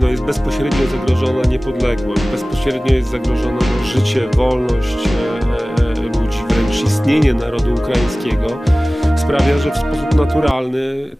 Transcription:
Already playing: analog synth pad G#3 D#4 F4 C5
0.00 analog synth bass F1, kick
0.17 closed hi-hat
0.35 analog synth bass F1, closed hi-hat
0.54 closed hi-hat
0.71 analog synth bass F1, snare, closed hi-hat
0.90 closed hi-hat
1.08 analog synth bass F2, closed hi-hat
1.26 closed hi-hat
1.44 analog synth bass F1, kick, closed hi-hat
1.62 closed hi-hat
1.80 analog synth bass F1, closed hi-hat
1.98 closed hi-hat
2.16 analog synth bass F1, snare, closed hi-hat
2.52 analog synth bass F1, closed hi-hat
2.70 closed hi-hat
2.88 analog synth bass G#1, analog synth pad A#3 D#4 G#4, kick, closed hi-hat
3.06 closed hi-hat
3.24 analog synth bass G#1, closed hi-hat
3.43 closed hi-hat
3.61 analog synth bass G#1, snare, closed hi-hat
3.79 closed hi-hat
3.97 analog synth bass G#2, closed hi-hat
4.15 closed hi-hat
4.33 analog synth bass G#1, kick, closed hi-hat
4.51 closed hi-hat
4.69 analog synth bass G#1, closed hi-hat
4.87 closed hi-hat
5.05 analog synth bass G#1, snare, closed hi-hat
5.41 analog synth bass G#1, closed hi-hat
5.59 closed hi-hat
5.77 analog synth bass G#1, kick, closed hi-hat
5.96 closed hi-hat
6.14 analog synth bass G#1, closed hi-hat
6.32 closed hi-hat
6.50 analog synth bass G#1, snare, closed hi-hat
6.68 closed hi-hat
6.86 analog synth bass G#2, closed hi-hat
7.04 closed hi-hat
7.22 analog synth bass G#1, kick, closed hi-hat
7.40 closed hi-hat
7.58 analog synth bass G#1, closed hi-hat
7.77 closed hi-hat
7.94 analog synth bass G#1, snare, closed hi-hat
8.31 analog synth bass G#1, closed hi-hat
8.49 closed hi-hat
8.67 analog synth bass D#2, analog synth pad A#3 F4 D#5, analog polysynth D#4 A#4 F5, kick, closed hi-hat
8.85 closed hi-hat
9.03 analog synth bass D#2, closed hi-hat
9.21 closed hi-hat
9.39 analog synth bass D#2, snare, closed hi-hat
9.57 closed hi-hat
9.75 analog synth bass D#1, analog polysynth D#4 A#4 F5, closed hi-hat
9.94 closed hi-hat
10.11 analog synth bass D#2, kick, closed hi-hat
10.30 closed hi-hat
10.47 analog synth bass D#2, closed hi-hat

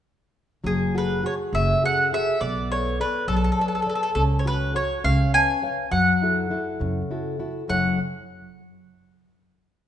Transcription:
0.64 upright bass F#1, nylon-string guitar F#3, mandolin G#4
0.95 nylon-string guitar F#4 G#4 A4, mandolin B4
1.24 nylon-string guitar F#4 G#4 A4, mandolin C#5
1.53 upright bass F#1, nylon-string guitar C#3, mandolin E5
1.83 nylon-string guitar F#4 G#4 A4, mandolin F#5
2.12 nylon-string guitar F#4 G#4 A4, mandolin E5
2.41 upright bass B1, nylon-string guitar B3, mandolin D5
2.71 nylon-string guitar A4 B4 D5, mandolin C#5
3.00 nylon-string guitar A4 B4 D5, mandolin B4
3.28 upright bass B1, nylon-string guitar F#3, mandolin A4
3.36 mandolin A4
3.44 mandolin A4
3.52 mandolin A4
3.59 nylon-string guitar A4 B4 D5, mandolin A4
3.68 mandolin A4
3.75 mandolin A4
3.82 mandolin A4
3.86 nylon-string guitar A4 B4 D5, mandolin A4
3.95 mandolin A4
4.03 mandolin A4
4.15 upright bass C#2, nylon-string guitar C#4, mandolin A4
4.39 mandolin C#5
4.45 nylon-string guitar F#4 A4 C#5, mandolin B4
4.74 nylon-string guitar F#4 A4 C#5, mandolin C#5
5.04 upright bass C#2, nylon-string guitar C#4, mandolin F5
5.34 nylon-string guitar B4 C#5 F5, mandolin G#5
5.62 nylon-string guitar B4 C#5 F5
5.91 upright bass F#2, nylon-string guitar F#3, mandolin F#5
6.22 nylon-string guitar E4 F#4 A4
6.51 nylon-string guitar E4 F#4 A4
6.80 upright bass F#2, nylon-string guitar C#3
7.11 nylon-string guitar E4 F#4 A4
7.39 nylon-string guitar E4 F#4 A4
7.68 upright bass F#1, nylon-string guitar F#2 C#3 F#3 E4 A4 C#5, mandolin F#5

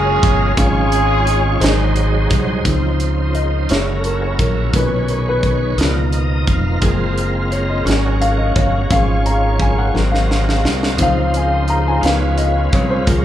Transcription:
Already playing: fingered electric bass F#1, upright piano F#3 C#4 A#4 F5, tonewheel organ F#3 C#4 A#4 F5, horn section G#3 C#4 F4 G#4
0.23 fingered electric bass G1, kick, closed hi-hat
0.57 fingered electric bass G#1, upright piano G#2 C#4 F4 G#4 F5, tonewheel organ G#3 C#4 F4 C#5, horn section G#3 C#4 F4 G#4, kick, closed hi-hat
0.92 closed hi-hat
1.27 closed hi-hat
1.60 fingered electric bass G#1, upright piano G#2 F#3 G#4 C5 D#5, tonewheel organ F#3 G#3 D#4 C5, closed hi-hat
1.64 snare
1.96 closed hi-hat
2.31 fingered electric bass C2, kick, closed hi-hat
2.65 fingered electric bass C#2, tonewheel organ C#3 E3 D#4 C5, upright piano F3 C4 D#4, kick, closed hi-hat
2.73 tonewheel organ F3
3.00 closed hi-hat
3.35 upright piano D#5, closed hi-hat
3.69 fingered electric bass F#1, tonewheel organ F#3 C#4 E4 A#4, upright piano G#3 A#3 E4 C#5, snare, closed hi-hat
4.00 upright piano A4
4.04 upright piano A#4, closed hi-hat
4.22 upright piano C#5
4.39 fingered electric bass A#1, upright piano A#4, kick, closed hi-hat
4.73 fingered electric bass B1, upright piano A#2 C#4 D#4 B4, tonewheel organ C#3 C#4 B4 C#5, kick, closed hi-hat
4.80 tonewheel organ D#3
5.08 upright piano A#4, closed hi-hat
5.29 upright piano B4
5.43 kick, closed hi-hat
5.78 fingered electric bass C#2, tonewheel organ B2 F3 D#4 A#4, upright piano F3 A#3 B3 D#4, snare, closed hi-hat
6.13 tonewheel organ D#5, closed hi-hat
6.47 fingered electric bass F1, tonewheel organ F5, kick, closed hi-hat
6.81 fingered electric bass F#1, upright piano F3 G#3 A#3 C4, tonewheel organ G#3 C4 F4 G#4, kick, closed hi-hat
6.89 tonewheel organ A#4
7.18 closed hi-hat
7.52 upright piano C#5, closed hi-hat
7.70 upright piano D#5
7.85 fingered electric bass G#1, upright piano F#3 A#3 C#4, tonewheel organ G#3 C#4 F#4 A#4, closed hi-hat
7.90 snare
8.21 upright piano F5, closed hi-hat
8.38 upright piano D#5
8.55 fingered electric bass G1, upright piano C#5, kick, closed hi-hat
8.90 fingered electric bass G#1, upright piano F3 G#3 C#4 F5, tonewheel organ G#3 C#4 F4 C#5, kick, closed hi-hat
9.26 upright piano A#5, closed hi-hat
9.60 upright piano G#5, kick, closed hi-hat
9.78 upright piano F#5
9.94 fingered electric bass G#1, upright piano F#3 A#3 C4, tonewheel organ G#3 C4 F#4 A#4, snare
10.12 upright piano F5, snare
10.31 snare
10.49 snare
10.64 fingered electric bass C2, snare
10.83 snare
10.97 fingered electric bass C#2, tonewheel organ C#3 F3 D#4 C5, upright piano F3 C4 D#4, kick, closed hi-hat
11.02 upright piano F5
11.34 upright piano G#5, closed hi-hat
11.68 upright piano A#5, closed hi-hat
11.88 upright piano G#5
12.01 fingered electric bass C#2, upright piano F3 B3 D#4, tonewheel organ G#3 C#4 F4 B4, closed hi-hat
12.05 upright piano F5, snare
12.38 upright piano D#5, closed hi-hat
12.73 fingered electric bass C2, upright piano C#5, kick, closed hi-hat
12.90 upright piano C5
13.06 fingered electric bass C#2, tonewheel organ F#3 C#4 F4 A#4, upright piano G#3 A#3 F4, kick, closed hi-hat

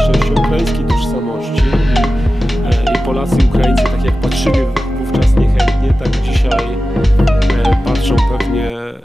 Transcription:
Already playing: 808-style bass D#1, ambient pad D#3 A#3 G#4 D#5, synth texture A#4
0.00 synth pluck D#5
0.14 closed hi-hat, low bongo
0.22 cross-stick, closed hi-hat
0.36 synth pluck G#5, low bongo
0.44 cross-stick
0.59 closed hi-hat
0.67 closed hi-hat
0.90 synth pluck A#5, kick, closed hi-hat, low bongo
1.58 808-style bass F1, ambient pad F3, kick, closed hi-hat, crash
1.73 low bongo
1.90 ambient pad C4
1.96 synth pluck F5, closed hi-hat
2.04 cross-stick, closed hi-hat
2.26 kick
2.41 ambient pad G5, closed hi-hat, low bongo
2.49 closed hi-hat
2.72 kick, closed hi-hat
2.87 synth pluck F5
2.95 cross-stick, closed hi-hat
3.32 low bongo
3.40 808-style bass F1, kick, closed hi-hat
3.54 low bongo
3.63 synth pluck F5
3.78 synth pluck D#5, closed hi-hat
3.86 cross-stick, closed hi-hat
4.08 kick, cross-stick
4.23 closed hi-hat, low bongo
4.31 closed hi-hat
4.46 synth pluck C5, low bongo
4.54 synth pluck C5, kick, closed hi-hat
4.77 cross-stick, closed hi-hat
5.14 low bongo
5.22 808-style bass G1, ambient pad G3, kick, closed hi-hat
5.35 ambient pad C#4, low bongo
5.39 ambient pad A#4
5.60 synth pluck F5, closed hi-hat
5.68 cross-stick, closed hi-hat
5.90 kick
6.05 ambient pad F5, closed hi-hat, low bongo
6.13 closed hi-hat
6.36 kick, closed hi-hat
6.51 synth pluck F5
6.59 cross-stick, closed hi-hat
6.96 low bongo
7.04 808-style bass G1, kick, closed hi-hat
7.19 low bongo
7.27 synth pluck D#5
7.42 closed hi-hat
7.50 cross-stick, closed hi-hat
7.65 synth pluck G5
7.72 kick, cross-stick
7.87 closed hi-hat, low bongo
7.95 closed hi-hat
8.10 low bongo
8.17 synth pluck A#5, kick, closed hi-hat
8.40 cross-stick, closed hi-hat

